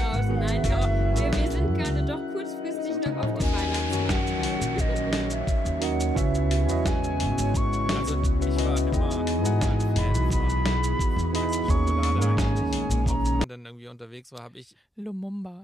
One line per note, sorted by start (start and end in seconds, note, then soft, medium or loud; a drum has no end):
0.00 0.61 D#3 medium
0.00 0.62 G#3 medium
0.00 0.25 B3 medium
0.00 0.26 D#4 medium
0.00 0.26 F#4 medium
0.00 0.62 F#4 medium
0.00 0.26 G#4 medium
0.00 1.98 A#4 medium
0.00 0.61 B4 medium
0.00 0.33 F#5 loud
0.00 2.03 F#5 medium
0.00 0.27 G#5 medium
0.00 2.02 F#6 medium
0.13 0.58 G#1 loud
0.13 shaker soft
0.28 0.60 D#3 medium
0.28 0.60 B3 medium
0.28 0.60 F#4 medium
0.28 0.60 G#4 medium
0.28 2.03 E5 loud
0.28 0.61 F#5 medium
0.48 shaker medium
0.63 1.17 F#1 loud
0.63 2.01 F#3 medium
0.63 1.11 C#4 medium
0.63 2.01 C#4 medium
0.63 1.12 E4 medium
0.63 2.01 E4 medium
0.63 1.12 F#4 medium
0.63 2.01 G#4 medium
0.63 1.12 A#4 medium
0.63 1.13 E5 loud
0.63 kick loud
0.63 open hi-hat medium
0.63 shaker soft
0.82 open hi-hat soft
0.82 shaker soft
1.13 1.68 A#1 medium
1.13 3.35 C#4 medium
1.13 3.35 E4 medium
1.13 3.36 F#4 medium
1.13 3.37 A#4 medium
1.13 open hi-hat soft
1.13 shaker medium
1.18 3.37 E5 loud
1.33 kick loud
1.33 snare medium
1.33 open hi-hat medium
1.33 shaker medium
1.50 open hi-hat soft
1.50 shaker soft
1.68 1.85 F#2 medium
1.85 2.03 C#2 medium
1.85 open hi-hat soft
1.85 shaker medium
2.02 swell medium
3.06 high tom medium
3.23 mid tom medium
3.40 3.93 D#2 loud
3.40 6.13 F#3 medium
3.40 3.88 C#4 medium
3.40 6.14 C#4 medium
3.40 3.88 D#4 medium
3.40 3.88 F#4 medium
3.40 3.89 A#4 medium
3.40 8.88 C#5 medium
3.40 3.89 D#5 medium
3.40 4.13 G#5 loud
3.40 kick loud
3.40 downlifter medium
3.40 shaker medium
3.58 shaker soft
3.74 open hi-hat loud
3.91 4.44 F#2 medium
3.91 5.78 D#3 medium
3.91 5.77 C#4 medium
3.91 5.78 F#4 medium
3.91 5.79 A#4 medium
3.91 shaker medium
3.95 5.79 G#5 medium
4.09 4.82 F#5 medium
4.09 kick loud
4.09 snare medium
4.09 shaker medium
4.27 shaker soft
4.43 4.57 A#1 medium
4.43 open hi-hat medium
4.61 5.40 A#1 medium
4.61 shaker medium
4.78 5.34 D#5 medium
4.78 kick loud
4.78 shaker medium
4.96 shaker soft
5.13 snare medium
5.13 open hi-hat loud
5.30 5.85 E5 medium
5.30 shaker medium
5.47 kick loud
5.47 shaker medium
5.65 6.10 D#2 loud
5.65 shaker soft
5.80 6.12 C#4 medium
5.80 6.12 D#4 medium
5.80 6.12 F#4 medium
5.80 6.12 A#4 medium
5.80 6.13 D#5 medium
5.80 6.20 F#5 medium
5.80 open hi-hat medium
6.00 shaker medium
6.15 6.69 C#2 loud
6.15 8.90 C#3 medium
6.15 8.90 G#3 medium
6.15 11.64 B3 medium
6.15 6.63 C#4 loud
6.15 6.64 E4 medium
6.15 8.90 E4 medium
6.15 6.64 F#4 medium
6.15 8.90 F#4 medium
6.15 6.64 B4 medium
6.15 6.64 E5 loud
6.15 6.89 E5 loud
6.15 kick loud
6.15 shaker medium
6.35 shaker soft
6.51 open hi-hat loud
6.66 7.22 E2 medium
6.66 8.36 C#4 medium
6.66 8.37 E4 medium
6.66 8.38 F#4 medium
6.66 8.38 B4 medium
6.66 shaker medium
6.71 8.39 D#5 loud
6.86 7.58 G#5 loud
6.86 kick loud
6.86 snare medium
6.86 shaker medium
7.04 shaker soft
7.20 7.33 G#1 medium
7.20 open hi-hat medium
7.38 8.07 G#1 medium
7.38 shaker medium
7.54 8.25 C#6 loud
7.54 kick loud
7.54 shaker medium
7.73 shaker soft
7.89 snare medium
7.89 open hi-hat medium
8.07 8.85 C#2 loud
8.07 shaker medium
8.24 kick loud
8.24 shaker medium
8.40 8.53 C#4 medium
8.40 8.54 E4 medium
8.40 8.54 F#4 medium
8.40 8.54 B4 medium
8.40 8.54 E5 medium
8.40 shaker soft
8.57 8.88 C#4 medium
8.57 8.88 E4 medium
8.57 8.88 F#4 medium
8.57 8.88 B4 medium
8.57 8.89 D#5 loud
8.57 open hi-hat medium
8.77 shaker medium
8.91 9.45 E2 loud
8.91 11.66 E3 medium
8.91 9.40 B3 medium
8.91 9.40 D#4 medium
8.91 9.40 E4 medium
8.91 11.65 F#4 medium
8.91 11.65 G#4 medium
8.91 9.40 G#4 medium
8.91 11.66 D#5 medium
8.91 9.41 D#5 medium
8.91 10.00 G#5 medium
8.91 kick loud
8.91 shaker medium
9.11 shaker soft
9.27 open hi-hat medium
9.42 9.97 G#2 medium
9.42 11.28 B3 medium
9.42 11.29 D#4 medium
9.42 11.30 E4 medium
9.42 11.30 G#4 medium
9.42 shaker medium
9.46 11.31 F#5 loud
9.61 kick loud
9.61 snare medium
9.61 shaker medium
9.80 shaker soft
9.96 10.13 E1 medium
9.96 10.31 B5 loud
9.96 open hi-hat medium
10.13 10.92 B1 medium
10.13 shaker medium
10.30 11.31 B5 loud
10.30 kick loud
10.30 shaker medium
10.49 shaker soft
10.66 snare medium
10.66 open hi-hat medium
10.84 shaker medium
10.99 kick loud
10.99 shaker medium
11.16 11.61 E2 loud
11.16 shaker soft
11.33 11.64 B3 medium
11.33 11.64 D#4 medium
11.33 11.64 E4 medium
11.33 11.65 G#4 medium
11.33 11.65 D#5 loud
11.33 11.72 B5 loud
11.33 open hi-hat medium
11.53 shaker medium
11.67 12.20 D#2 loud
11.67 13.44 D#3 medium
11.67 13.44 G#3 medium
11.67 12.16 A#3 medium
11.67 13.44 C#4 medium
11.67 12.16 C#4 medium
11.67 12.16 D#4 medium
11.67 12.17 G#4 medium
11.67 12.17 C#5 loud
11.67 12.39 C#6 loud
11.67 kick loud
11.67 shaker medium
11.87 shaker soft
12.03 open hi-hat medium
12.18 12.71 G#2 medium
12.18 13.36 A#3 medium
12.18 13.37 C#4 medium
12.18 13.37 D#4 medium
12.18 13.38 G#4 medium
12.18 shaker medium
12.23 13.38 C#5 loud
12.37 13.07 G#5 loud
12.37 kick loud
12.37 snare medium
12.37 shaker medium
12.56 shaker soft
12.71 12.85 A#1 medium
12.71 open hi-hat medium
12.89 13.44 A#1 medium
12.89 shaker medium
13.06 13.44 A#5 medium
13.06 kick loud
13.06 shaker medium
13.25 shaker soft
13.39 13.44 A#3 medium
13.39 13.44 C#4 medium
13.39 13.44 D#4 medium
13.39 13.44 G#4 medium